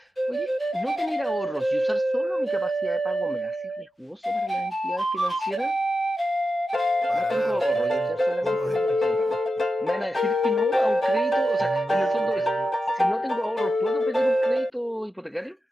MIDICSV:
0, 0, Header, 1, 3, 480
1, 0, Start_track
1, 0, Tempo, 567644
1, 1379, Time_signature, 6, 3, 24, 8
1, 12430, End_track
2, 0, Start_track
2, 0, Title_t, "Charango"
2, 0, Program_c, 0, 24
2, 5689, Note_on_c, 0, 69, 59
2, 5698, Note_on_c, 0, 77, 64
2, 5701, Note_on_c, 0, 72, 72
2, 5925, Note_off_c, 0, 69, 0
2, 5935, Note_on_c, 0, 69, 48
2, 5939, Note_off_c, 0, 72, 0
2, 5943, Note_off_c, 0, 77, 0
2, 5949, Note_on_c, 0, 72, 45
2, 5953, Note_on_c, 0, 77, 53
2, 6045, Note_off_c, 0, 77, 0
2, 6052, Note_off_c, 0, 72, 0
2, 6055, Note_on_c, 0, 77, 41
2, 6061, Note_off_c, 0, 69, 0
2, 6065, Note_on_c, 0, 72, 36
2, 6167, Note_off_c, 0, 72, 0
2, 6169, Note_off_c, 0, 77, 0
2, 6171, Note_on_c, 0, 69, 61
2, 6177, Note_on_c, 0, 72, 70
2, 6179, Note_on_c, 0, 77, 64
2, 6417, Note_off_c, 0, 69, 0
2, 6423, Note_off_c, 0, 72, 0
2, 6424, Note_off_c, 0, 77, 0
2, 6427, Note_on_c, 0, 69, 51
2, 6435, Note_on_c, 0, 77, 50
2, 6440, Note_on_c, 0, 72, 55
2, 6545, Note_off_c, 0, 77, 0
2, 6547, Note_off_c, 0, 69, 0
2, 6552, Note_off_c, 0, 72, 0
2, 6555, Note_on_c, 0, 77, 47
2, 6570, Note_on_c, 0, 72, 39
2, 6672, Note_off_c, 0, 77, 0
2, 6677, Note_off_c, 0, 72, 0
2, 6678, Note_on_c, 0, 69, 58
2, 6686, Note_on_c, 0, 77, 70
2, 6688, Note_on_c, 0, 72, 69
2, 6913, Note_off_c, 0, 69, 0
2, 6917, Note_off_c, 0, 77, 0
2, 6918, Note_off_c, 0, 72, 0
2, 6923, Note_on_c, 0, 69, 53
2, 6928, Note_on_c, 0, 72, 57
2, 6936, Note_on_c, 0, 77, 58
2, 7013, Note_off_c, 0, 77, 0
2, 7019, Note_off_c, 0, 72, 0
2, 7023, Note_on_c, 0, 77, 44
2, 7036, Note_off_c, 0, 69, 0
2, 7038, Note_on_c, 0, 72, 38
2, 7146, Note_off_c, 0, 72, 0
2, 7146, Note_off_c, 0, 77, 0
2, 7149, Note_on_c, 0, 69, 60
2, 7156, Note_on_c, 0, 72, 71
2, 7158, Note_on_c, 0, 77, 69
2, 7379, Note_off_c, 0, 69, 0
2, 7389, Note_off_c, 0, 72, 0
2, 7389, Note_on_c, 0, 69, 47
2, 7393, Note_off_c, 0, 77, 0
2, 7399, Note_on_c, 0, 72, 51
2, 7404, Note_on_c, 0, 77, 45
2, 7497, Note_off_c, 0, 77, 0
2, 7503, Note_off_c, 0, 72, 0
2, 7507, Note_on_c, 0, 77, 45
2, 7509, Note_off_c, 0, 69, 0
2, 7519, Note_on_c, 0, 72, 37
2, 7613, Note_off_c, 0, 72, 0
2, 7619, Note_off_c, 0, 77, 0
2, 7622, Note_on_c, 0, 69, 66
2, 7623, Note_on_c, 0, 72, 68
2, 7633, Note_on_c, 0, 77, 66
2, 7860, Note_off_c, 0, 69, 0
2, 7866, Note_off_c, 0, 72, 0
2, 7871, Note_off_c, 0, 77, 0
2, 7871, Note_on_c, 0, 69, 56
2, 7877, Note_on_c, 0, 72, 58
2, 7886, Note_on_c, 0, 77, 60
2, 7988, Note_off_c, 0, 77, 0
2, 7989, Note_off_c, 0, 69, 0
2, 7992, Note_off_c, 0, 72, 0
2, 7998, Note_on_c, 0, 77, 49
2, 8009, Note_on_c, 0, 72, 42
2, 8104, Note_off_c, 0, 72, 0
2, 8110, Note_off_c, 0, 77, 0
2, 8114, Note_on_c, 0, 69, 73
2, 8114, Note_on_c, 0, 72, 83
2, 8123, Note_on_c, 0, 77, 86
2, 8332, Note_off_c, 0, 69, 0
2, 8342, Note_on_c, 0, 69, 63
2, 8344, Note_off_c, 0, 72, 0
2, 8349, Note_off_c, 0, 77, 0
2, 8354, Note_on_c, 0, 72, 63
2, 8359, Note_on_c, 0, 77, 67
2, 8463, Note_off_c, 0, 77, 0
2, 8465, Note_off_c, 0, 69, 0
2, 8467, Note_off_c, 0, 72, 0
2, 8473, Note_on_c, 0, 77, 46
2, 8477, Note_on_c, 0, 72, 36
2, 8576, Note_off_c, 0, 72, 0
2, 8576, Note_off_c, 0, 77, 0
2, 8579, Note_on_c, 0, 67, 68
2, 8579, Note_on_c, 0, 79, 64
2, 8584, Note_on_c, 0, 74, 64
2, 8588, Note_on_c, 0, 70, 69
2, 8588, Note_on_c, 0, 82, 76
2, 8812, Note_off_c, 0, 79, 0
2, 8817, Note_off_c, 0, 70, 0
2, 8819, Note_off_c, 0, 82, 0
2, 8821, Note_off_c, 0, 74, 0
2, 8822, Note_on_c, 0, 79, 47
2, 8823, Note_off_c, 0, 67, 0
2, 8827, Note_on_c, 0, 70, 47
2, 8830, Note_on_c, 0, 82, 56
2, 8831, Note_on_c, 0, 74, 53
2, 8932, Note_off_c, 0, 74, 0
2, 8932, Note_off_c, 0, 82, 0
2, 8940, Note_off_c, 0, 70, 0
2, 8942, Note_on_c, 0, 74, 41
2, 8942, Note_on_c, 0, 82, 40
2, 8945, Note_off_c, 0, 79, 0
2, 8951, Note_on_c, 0, 70, 37
2, 9057, Note_off_c, 0, 70, 0
2, 9061, Note_off_c, 0, 82, 0
2, 9064, Note_on_c, 0, 67, 67
2, 9065, Note_off_c, 0, 74, 0
2, 9067, Note_on_c, 0, 70, 69
2, 9071, Note_on_c, 0, 79, 62
2, 9071, Note_on_c, 0, 82, 69
2, 9073, Note_on_c, 0, 74, 68
2, 9305, Note_off_c, 0, 79, 0
2, 9306, Note_off_c, 0, 67, 0
2, 9307, Note_off_c, 0, 70, 0
2, 9309, Note_off_c, 0, 82, 0
2, 9310, Note_off_c, 0, 74, 0
2, 9315, Note_on_c, 0, 79, 50
2, 9319, Note_on_c, 0, 70, 54
2, 9321, Note_on_c, 0, 74, 55
2, 9326, Note_on_c, 0, 82, 49
2, 9429, Note_off_c, 0, 74, 0
2, 9430, Note_off_c, 0, 82, 0
2, 9431, Note_off_c, 0, 79, 0
2, 9433, Note_off_c, 0, 70, 0
2, 9439, Note_on_c, 0, 74, 41
2, 9440, Note_on_c, 0, 82, 42
2, 9450, Note_on_c, 0, 70, 36
2, 9553, Note_off_c, 0, 74, 0
2, 9553, Note_off_c, 0, 82, 0
2, 9558, Note_off_c, 0, 70, 0
2, 9569, Note_on_c, 0, 67, 66
2, 9571, Note_on_c, 0, 74, 66
2, 9571, Note_on_c, 0, 82, 76
2, 9573, Note_on_c, 0, 70, 69
2, 9573, Note_on_c, 0, 79, 64
2, 9793, Note_off_c, 0, 79, 0
2, 9794, Note_off_c, 0, 70, 0
2, 9797, Note_off_c, 0, 67, 0
2, 9798, Note_off_c, 0, 74, 0
2, 9798, Note_off_c, 0, 82, 0
2, 9804, Note_on_c, 0, 70, 54
2, 9804, Note_on_c, 0, 79, 49
2, 9810, Note_on_c, 0, 74, 52
2, 9812, Note_on_c, 0, 82, 58
2, 9915, Note_off_c, 0, 70, 0
2, 9915, Note_off_c, 0, 79, 0
2, 9918, Note_off_c, 0, 74, 0
2, 9919, Note_off_c, 0, 82, 0
2, 9939, Note_on_c, 0, 74, 43
2, 9943, Note_on_c, 0, 82, 42
2, 9952, Note_on_c, 0, 70, 34
2, 10042, Note_off_c, 0, 74, 0
2, 10044, Note_off_c, 0, 82, 0
2, 10049, Note_off_c, 0, 70, 0
2, 10055, Note_on_c, 0, 79, 65
2, 10060, Note_on_c, 0, 67, 68
2, 10060, Note_on_c, 0, 70, 71
2, 10063, Note_on_c, 0, 74, 67
2, 10069, Note_on_c, 0, 82, 74
2, 10278, Note_off_c, 0, 70, 0
2, 10278, Note_off_c, 0, 79, 0
2, 10282, Note_off_c, 0, 67, 0
2, 10284, Note_off_c, 0, 74, 0
2, 10287, Note_off_c, 0, 82, 0
2, 10288, Note_on_c, 0, 70, 47
2, 10288, Note_on_c, 0, 79, 50
2, 10297, Note_on_c, 0, 74, 48
2, 10302, Note_on_c, 0, 82, 53
2, 10396, Note_off_c, 0, 70, 0
2, 10396, Note_off_c, 0, 79, 0
2, 10401, Note_off_c, 0, 74, 0
2, 10401, Note_off_c, 0, 82, 0
2, 10411, Note_on_c, 0, 82, 45
2, 10418, Note_on_c, 0, 74, 41
2, 10425, Note_on_c, 0, 70, 33
2, 10517, Note_off_c, 0, 82, 0
2, 10521, Note_off_c, 0, 74, 0
2, 10525, Note_off_c, 0, 70, 0
2, 10534, Note_on_c, 0, 67, 58
2, 10534, Note_on_c, 0, 70, 64
2, 10536, Note_on_c, 0, 74, 67
2, 10536, Note_on_c, 0, 79, 63
2, 10539, Note_on_c, 0, 82, 70
2, 10746, Note_off_c, 0, 79, 0
2, 10751, Note_off_c, 0, 70, 0
2, 10756, Note_on_c, 0, 79, 50
2, 10758, Note_off_c, 0, 67, 0
2, 10758, Note_off_c, 0, 82, 0
2, 10759, Note_off_c, 0, 74, 0
2, 10761, Note_on_c, 0, 70, 52
2, 10768, Note_on_c, 0, 82, 62
2, 10769, Note_on_c, 0, 74, 55
2, 10869, Note_off_c, 0, 79, 0
2, 10872, Note_off_c, 0, 70, 0
2, 10876, Note_off_c, 0, 74, 0
2, 10876, Note_off_c, 0, 82, 0
2, 10887, Note_on_c, 0, 82, 47
2, 10896, Note_on_c, 0, 74, 49
2, 10904, Note_on_c, 0, 70, 42
2, 10981, Note_off_c, 0, 70, 0
2, 10983, Note_off_c, 0, 82, 0
2, 10985, Note_off_c, 0, 74, 0
2, 10988, Note_on_c, 0, 79, 69
2, 10991, Note_on_c, 0, 70, 70
2, 10992, Note_on_c, 0, 67, 67
2, 10993, Note_on_c, 0, 82, 80
2, 10995, Note_on_c, 0, 74, 72
2, 11224, Note_off_c, 0, 79, 0
2, 11226, Note_off_c, 0, 67, 0
2, 11226, Note_off_c, 0, 70, 0
2, 11227, Note_off_c, 0, 82, 0
2, 11228, Note_off_c, 0, 74, 0
2, 11239, Note_on_c, 0, 79, 61
2, 11243, Note_on_c, 0, 70, 62
2, 11244, Note_on_c, 0, 74, 56
2, 11256, Note_on_c, 0, 82, 67
2, 11350, Note_off_c, 0, 79, 0
2, 11350, Note_off_c, 0, 82, 0
2, 11352, Note_off_c, 0, 70, 0
2, 11352, Note_off_c, 0, 74, 0
2, 11361, Note_on_c, 0, 82, 42
2, 11367, Note_on_c, 0, 74, 37
2, 11373, Note_on_c, 0, 70, 33
2, 11466, Note_off_c, 0, 74, 0
2, 11471, Note_off_c, 0, 82, 0
2, 11474, Note_off_c, 0, 70, 0
2, 11476, Note_on_c, 0, 74, 69
2, 11478, Note_on_c, 0, 69, 63
2, 11481, Note_on_c, 0, 77, 73
2, 11706, Note_off_c, 0, 69, 0
2, 11707, Note_off_c, 0, 74, 0
2, 11710, Note_off_c, 0, 77, 0
2, 11716, Note_on_c, 0, 69, 44
2, 11722, Note_on_c, 0, 74, 49
2, 11727, Note_on_c, 0, 77, 52
2, 11827, Note_off_c, 0, 69, 0
2, 11830, Note_off_c, 0, 74, 0
2, 11833, Note_off_c, 0, 77, 0
2, 11843, Note_on_c, 0, 77, 43
2, 11852, Note_on_c, 0, 74, 36
2, 11951, Note_off_c, 0, 77, 0
2, 11953, Note_off_c, 0, 74, 0
2, 11960, Note_on_c, 0, 69, 63
2, 11963, Note_on_c, 0, 74, 61
2, 11969, Note_on_c, 0, 77, 65
2, 12188, Note_off_c, 0, 69, 0
2, 12190, Note_off_c, 0, 74, 0
2, 12193, Note_off_c, 0, 77, 0
2, 12199, Note_on_c, 0, 69, 46
2, 12202, Note_on_c, 0, 74, 53
2, 12203, Note_on_c, 0, 77, 54
2, 12301, Note_off_c, 0, 77, 0
2, 12307, Note_off_c, 0, 74, 0
2, 12308, Note_off_c, 0, 69, 0
2, 12311, Note_on_c, 0, 77, 46
2, 12317, Note_on_c, 0, 74, 39
2, 12423, Note_off_c, 0, 77, 0
2, 12426, Note_off_c, 0, 74, 0
2, 12430, End_track
3, 0, Start_track
3, 0, Title_t, "Pan flute"
3, 0, Program_c, 1, 75
3, 137, Note_on_c, 1, 72, 58
3, 267, Note_off_c, 1, 72, 0
3, 272, Note_on_c, 1, 74, 66
3, 394, Note_on_c, 1, 72, 60
3, 407, Note_off_c, 1, 74, 0
3, 501, Note_on_c, 1, 74, 64
3, 514, Note_off_c, 1, 72, 0
3, 622, Note_on_c, 1, 77, 71
3, 635, Note_off_c, 1, 74, 0
3, 716, Note_off_c, 1, 77, 0
3, 721, Note_on_c, 1, 79, 79
3, 822, Note_on_c, 1, 77, 65
3, 834, Note_off_c, 1, 79, 0
3, 901, Note_off_c, 1, 77, 0
3, 906, Note_on_c, 1, 79, 50
3, 920, Note_on_c, 1, 77, 68
3, 933, Note_off_c, 1, 79, 0
3, 1038, Note_off_c, 1, 77, 0
3, 1043, Note_on_c, 1, 74, 60
3, 1285, Note_off_c, 1, 74, 0
3, 1297, Note_on_c, 1, 74, 51
3, 1349, Note_on_c, 1, 72, 68
3, 1362, Note_off_c, 1, 74, 0
3, 2076, Note_on_c, 1, 74, 73
3, 2088, Note_off_c, 1, 72, 0
3, 3213, Note_off_c, 1, 74, 0
3, 3581, Note_on_c, 1, 77, 70
3, 3789, Note_on_c, 1, 79, 62
3, 3802, Note_off_c, 1, 77, 0
3, 3979, Note_on_c, 1, 81, 64
3, 3992, Note_off_c, 1, 79, 0
3, 4208, Note_on_c, 1, 84, 72
3, 4220, Note_off_c, 1, 81, 0
3, 4361, Note_off_c, 1, 84, 0
3, 4366, Note_on_c, 1, 86, 75
3, 4476, Note_on_c, 1, 84, 68
3, 4489, Note_off_c, 1, 86, 0
3, 4568, Note_on_c, 1, 81, 71
3, 4580, Note_off_c, 1, 84, 0
3, 4660, Note_off_c, 1, 81, 0
3, 4665, Note_on_c, 1, 74, 57
3, 4717, Note_off_c, 1, 74, 0
3, 4722, Note_on_c, 1, 79, 74
3, 5223, Note_on_c, 1, 77, 76
3, 5236, Note_off_c, 1, 79, 0
3, 5643, Note_off_c, 1, 77, 0
3, 5651, Note_on_c, 1, 79, 55
3, 5723, Note_on_c, 1, 77, 88
3, 5735, Note_off_c, 1, 79, 0
3, 6186, Note_on_c, 1, 72, 72
3, 6199, Note_off_c, 1, 77, 0
3, 6418, Note_off_c, 1, 72, 0
3, 6423, Note_on_c, 1, 74, 86
3, 6872, Note_off_c, 1, 74, 0
3, 6914, Note_on_c, 1, 72, 70
3, 7134, Note_off_c, 1, 72, 0
3, 7146, Note_on_c, 1, 69, 76
3, 8313, Note_off_c, 1, 69, 0
3, 8596, Note_on_c, 1, 70, 82
3, 9072, Note_on_c, 1, 72, 80
3, 9085, Note_off_c, 1, 70, 0
3, 9309, Note_off_c, 1, 72, 0
3, 9318, Note_on_c, 1, 74, 97
3, 9997, Note_off_c, 1, 74, 0
3, 10053, Note_on_c, 1, 74, 75
3, 10724, Note_off_c, 1, 74, 0
3, 11475, Note_on_c, 1, 69, 70
3, 11913, Note_off_c, 1, 69, 0
3, 11953, Note_on_c, 1, 72, 85
3, 12391, Note_off_c, 1, 72, 0
3, 12430, End_track
0, 0, End_of_file